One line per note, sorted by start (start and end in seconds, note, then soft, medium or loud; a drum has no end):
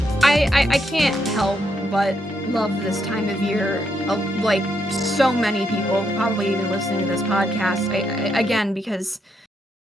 0.00 0.70 G#3 medium
0.00 0.70 C#4 medium
0.00 0.71 F4 medium
0.00 1.53 G4 medium
0.00 0.71 C5 medium
0.00 1.53 G5 medium
0.09 0.21 G#2 medium
0.09 closed hi-hat soft
0.09 shaker soft
0.21 muted fingered electric bass stroke soft
0.21 open hi-hat loud
0.21 shaker medium
0.35 0.46 C#3 medium
0.35 kick medium
0.35 closed hi-hat soft
0.35 high conga medium
0.35 shaker soft
0.47 0.56 G#1 medium
0.47 kick loud
0.47 closed hi-hat medium
0.47 shaker medium
0.62 0.69 A#2 medium
0.62 closed hi-hat soft
0.62 shaker soft
0.73 open hi-hat loud
0.73 low conga medium
0.73 shaker medium
0.88 closed hi-hat medium
0.88 shaker soft
0.98 1.22 G#3 medium
0.98 1.22 C#4 medium
0.98 1.23 F4 medium
0.98 1.23 C5 loud
0.98 snare loud
0.98 open hi-hat medium
0.98 high conga medium
0.98 shaker soft
1.14 clap medium
1.14 closed hi-hat soft
1.14 shaker soft
1.25 1.48 G#3 loud
1.25 1.49 C#4 medium
1.25 1.49 F4 medium
1.25 1.49 C5 loud
1.25 open hi-hat loud
1.25 shaker medium
1.39 clap loud
1.39 closed hi-hat medium
1.39 low conga medium
1.39 shaker soft
1.50 2.79 G3 medium
1.50 2.79 D4 medium
1.50 2.79 D#4 medium
1.50 8.58 F4 medium
1.50 2.80 A#4 medium
1.50 8.58 F5 medium
1.50 closed hi-hat medium
1.50 crash medium
1.66 closed hi-hat soft
1.77 closed hi-hat medium
1.92 closed hi-hat soft
2.03 closed hi-hat medium
2.18 closed hi-hat soft
2.30 closed hi-hat medium
2.44 closed hi-hat soft
2.56 closed hi-hat medium
2.81 3.57 G3 medium
2.81 3.57 D4 medium
2.81 3.58 D#4 medium
2.81 3.58 A#4 medium
2.81 closed hi-hat medium
2.96 closed hi-hat soft
3.08 closed hi-hat medium
3.34 closed hi-hat medium
3.48 closed hi-hat soft
3.59 4.87 G3 medium
3.59 4.88 D4 medium
3.59 4.88 D#4 medium
3.59 4.88 A#4 medium
3.59 closed hi-hat medium
3.74 closed hi-hat soft
3.86 closed hi-hat medium
4.01 closed hi-hat soft
4.12 closed hi-hat medium
4.27 closed hi-hat soft
4.38 closed hi-hat medium
4.53 closed hi-hat soft
4.65 closed hi-hat medium
4.90 5.41 G3 medium
4.90 5.41 D4 medium
4.90 5.41 D#4 medium
4.90 5.42 A#4 medium
4.90 closed hi-hat medium
5.05 closed hi-hat soft
5.17 closed hi-hat medium
5.43 closed hi-hat medium
5.57 closed hi-hat soft
5.68 6.96 G#3 medium
5.68 6.96 C#4 medium
5.68 6.97 F4 medium
5.68 6.97 C5 medium
5.68 closed hi-hat medium
5.83 closed hi-hat soft
5.95 closed hi-hat medium
6.09 closed hi-hat soft
6.21 closed hi-hat medium
6.35 closed hi-hat soft
6.47 closed hi-hat medium
6.62 closed hi-hat soft
6.73 closed hi-hat medium
6.98 7.74 G#3 medium
6.98 7.75 C#4 medium
6.98 7.75 F4 medium
6.98 7.75 C5 medium
6.98 closed hi-hat medium
7.14 closed hi-hat soft
7.25 closed hi-hat medium
7.51 closed hi-hat medium
7.66 closed hi-hat soft
7.77 8.58 G#3 medium
7.77 8.58 C#4 medium
7.77 8.58 F4 medium
7.77 8.58 C5 medium
7.77 closed hi-hat medium
7.92 closed hi-hat soft
8.04 closed hi-hat medium
8.18 closed hi-hat soft
8.30 closed hi-hat medium
8.44 closed hi-hat soft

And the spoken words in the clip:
I, I, I can't help but love this time of year. Uh, like so many people, probably even listening to this podcast. I, I again because